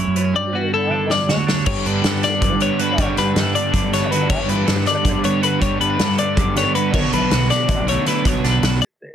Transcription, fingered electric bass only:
0.07 0.34 F#2 medium
1.66 1.75 G2 loud
1.86 2.03 G2 medium
2.05 2.22 G2 loud
2.42 2.50 F#2 medium
2.52 2.69 G2 medium
2.98 3.07 G2 loud
3.18 3.35 G2 medium
3.36 3.54 G2 loud
3.74 3.82 F#2 medium
3.84 4.01 G2 medium
4.30 4.39 G2 loud
4.49 4.66 G2 loud
4.68 4.85 G2 loud
5.05 5.14 F#2 medium
5.15 5.32 G2 medium
5.62 5.70 G2 medium
5.81 5.98 G2 medium
6.00 6.17 G2 loud
6.38 6.46 F#2 medium
6.46 6.64 G2 medium
6.94 7.02 B1 medium
7.13 7.30 B1 medium
7.33 7.49 B1 loud
7.69 7.77 A1 medium
7.80 7.96 B1 medium
8.26 8.34 B1 medium
8.44 8.62 B1 medium
8.63 8.80 B1 loud

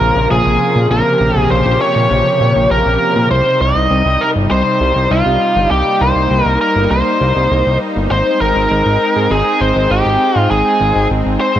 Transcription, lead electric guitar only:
0.00 0.27 A#4 loud
0.31 0.87 G#4 loud
0.91 1.38 A#4 loud
1.38 1.51 G#4 loud
1.51 1.81 C5 loud
1.81 2.71 C#5 loud
2.71 3.27 A#4 loud
3.31 3.59 C5 loud
3.61 4.23 D#5 loud
4.21 4.29 A#4 loud
4.51 5.13 C5 loud
5.11 5.71 F4 medium
5.71 6.02 G4 loud
6.01 6.44 C5 loud
6.44 6.57 A#4 loud
6.61 6.91 A#4 loud
6.91 7.77 C5 loud
8.11 8.39 C5 loud
8.41 9.34 A#4 loud
9.31 9.62 G#4 loud
9.61 9.89 C5 loud
9.91 10.39 G4 medium
10.39 10.50 F4 medium
10.51 11.07 G#4 medium
11.41 11.60 C5 loud

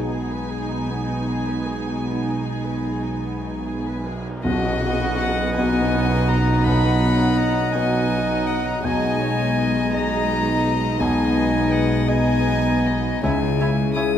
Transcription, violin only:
4.44 5.15 D#5 medium
5.18 5.54 F#5 medium
5.55 6.30 G#5 medium
6.28 6.66 A#5 medium
6.64 7.39 B5 medium
7.37 7.74 A#5 medium
7.73 8.49 G#5 medium
8.47 8.67 F#5 medium
8.66 8.83 A#5 medium
8.84 9.90 G#5 medium
9.93 11.02 A#5 loud
11.00 11.74 G#5 medium
11.73 12.10 F#5 medium
12.09 12.88 G#5 medium
12.86 13.23 D#5 medium
13.24 13.94 G#5 medium
13.94 14.18 D#6 medium

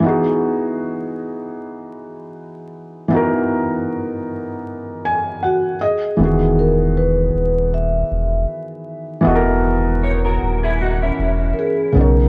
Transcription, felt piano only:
0.00 3.05 E3 medium
0.00 3.06 B3 medium
0.04 3.07 D#4 medium
0.04 3.08 F#4 medium
0.08 3.09 G#4 medium
3.08 5.75 E3 medium
3.08 5.76 B3 medium
3.08 5.77 D#4 medium
3.14 5.78 F#4 medium
3.14 5.79 A#4 medium
5.05 5.40 G#5 medium
5.43 5.78 F#5 medium
5.81 6.16 D#5 medium
6.17 9.19 E3 medium
6.17 9.21 B3 medium
6.21 9.23 D#3 medium
6.21 9.24 F#4 medium
6.25 9.25 G#4 medium
9.21 11.89 E3 medium
9.21 11.90 B3 medium
9.21 11.91 D#5 medium
9.27 11.92 F#4 medium
9.27 9.35 A4 medium
9.35 11.96 A#4 medium
11.92 12.28 C#3 medium
11.92 12.28 B3 medium
11.96 12.28 C#4 medium
11.96 12.28 D#4 medium
12.01 12.28 C#5 medium

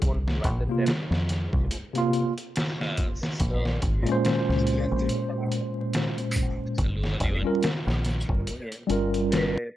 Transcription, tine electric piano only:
0.67 0.88 C3 medium
0.67 0.89 A#3 medium
0.71 0.90 F4 medium
1.93 2.30 C3 medium
1.93 2.31 A#3 medium
1.98 2.33 F4 loud
4.03 6.74 A#2 loud
4.03 6.75 G#3 medium
4.09 6.77 C#4 medium
4.09 6.79 C5 loud
7.42 7.64 G3 medium
7.42 7.64 C#4 medium
7.42 7.65 F4 medium
7.47 7.66 A#4 medium
8.87 9.58 G3 medium
8.87 9.58 C#4 medium
8.87 9.58 F4 medium
8.92 9.58 A#4 medium

